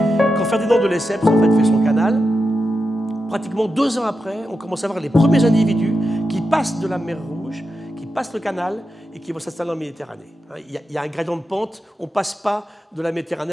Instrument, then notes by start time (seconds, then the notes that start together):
grand piano
Already playing: E2 E3 G#3 B3 E5
0.19 C#5
0.71 B4
1.22 A2 E3 A3
1.27 C#4 A4
5.14 A1 E2 E3 A3 C#4 E4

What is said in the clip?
Quand Ferdinand de Lesseps en fait, fait son canal, pratiquement deux ans après, on commence à voir les premiers individus qui passent de la mer Rouge qui passent le canal et qui vont s'installer en Méditerranée. Hein, il y, a, un gradient de pente, on ne passe pas de la Méditerranée